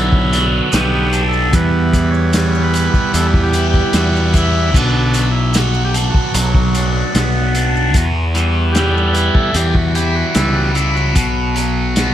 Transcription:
Already playing: B1 B2 D3 F#3 B3 D4 E4 F#4
0.13 kick
0.33 D4, snare, closed hi-hat, maracas
0.46 F#4
0.72 B1 D3 B3 G4, snare, closed hi-hat, maracas
1.13 D4, closed hi-hat, maracas
1.28 A4
1.33 maracas
1.53 E2 E3 G3 B3 B4, kick, closed hi-hat, maracas
1.93 E3, kick, closed hi-hat, maracas
2.10 C#5
2.14 maracas
2.33 G3, snare, closed hi-hat, maracas
2.55 maracas
2.64 B4
2.74 E4, closed hi-hat, maracas
2.94 kick, maracas
3.14 E2 E3 A4, closed hi-hat, maracas
3.34 kick
3.43 G4
3.53 E4, closed hi-hat, maracas
3.70 G4, kick, maracas
3.93 E2 G3 F#4, snare, closed hi-hat, maracas
4.16 maracas
4.34 E4, kick, closed hi-hat, maracas
4.38 E4
4.74 B1 B2 D3 F#3 B3, kick, crash, maracas
4.79 D4
5.14 F#3, closed hi-hat, maracas
5.31 E4
5.54 B3 F#4, snare, closed hi-hat, maracas
5.74 maracas
5.84 G4
5.94 D4, closed hi-hat, maracas
6.10 F#4
6.14 kick
6.34 B1 F#3, closed hi-hat, maracas
6.55 kick
6.75 D4, closed hi-hat, maracas
7.15 B1 B3, snare, closed hi-hat, maracas
7.55 D4, closed hi-hat, maracas
7.76 maracas
7.94 E2, kick, closed hi-hat, maracas
8.34 E3 G3 B3, closed hi-hat, maracas
8.73 G4, snare, closed hi-hat, maracas
8.77 G3
8.93 A4
8.97 maracas
9.13 E4 B4, closed hi-hat, maracas
9.34 A4, kick
9.54 E2 E3 G4, closed hi-hat, maracas
9.75 F#4, kick
9.95 E4 G4, closed hi-hat, maracas
10.16 F#4
10.35 C#2 E3 G3 B3 E4, snare, closed hi-hat, maracas
10.56 F#4
10.75 E4, closed hi-hat, maracas
10.95 F#4, maracas
11.15 B1 B2, kick, closed hi-hat, maracas
11.56 F#3, closed hi-hat, maracas
11.96 B3, snare, closed hi-hat, maracas

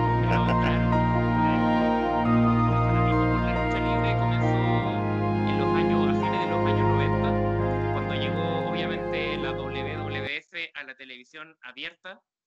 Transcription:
Already playing: A#1 A#2 A#3 D#4 A#4 D#5 A#5
0.05 F3 A#3 D#4
0.26 D#3 D#4 F4
0.47 F3 A#3 D#4 C5 D#5 C6
0.69 D#3 D#4 F4
0.90 A#3 D#4 A#4 D#5 G5 A#5
0.94 F3
1.13 D#3 D#4 F4
1.34 F3 A#3 D#4 D#5
1.39 F3
1.58 D#3 D#4 F4
1.80 F3 A#3 D#4 F4 D#5
2.01 D#3 D#4 F4
2.24 A#2 F3 A#3 D#4 D#5 F5 D#6
2.47 D#3 D#4 F4
2.68 F3 A#3 D#4
2.90 D#3 D#4 F4
3.10 F3 A#3 D#4 C5 D#5 C6
3.31 D#3 D#4 F4
3.54 F3 A#3 D#4 A#4 D#5 A#5
3.75 D#3 D#4 F4
3.97 F3 A#3 D#4 D#5
4.20 D#3 D#4 F4
4.41 F3 A#3 D#4 F4 G4 D#5 G5
4.64 D#3 D#4 F4
4.85 G#1 G#2 G#3 C4 F4 F5 G#5
5.31 F3 C4
5.76 C4 F4 C5
6.22 F4 A#4 C5 F5 A#5
6.68 G#3 F4 D#5
7.13 F4 C5 D5
7.58 G#2 G#3 C4 F4 G#4 C5 G#5
8.05 F3 C4
8.51 C4 F4 C5
8.96 F4 C5
9.42 G#3 F4 G#4
9.87 F4 G4 G#4 C5

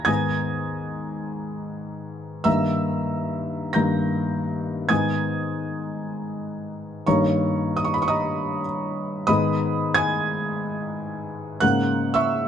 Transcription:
Already playing: G#5 A#5 A#6
0.05 G#2 D#3 B3 D#4 G#5 D#6 G#6
2.44 G2 D#3 A#3 D#4 E5 A#5 E6
3.73 G2 D#3 A#3 D#4 A#5 G6 A#6
4.89 G#2 D#3 B3 D#4 G#5 D#6 G#6
7.07 G2 D#3 A#3 D#4 C#5 A#5 C#6
7.77 D#6
7.84 C#6
7.94 B5
8.02 C#6
8.08 D#5 A#5 D#6
9.27 G#2 D#3 B3 G#4 D#5 B5 D#6
9.94 G#5 D#6 G#6
11.60 G#2 C#3 A#3 A#4 F#5 F#6
12.14 E5 C#6 E6

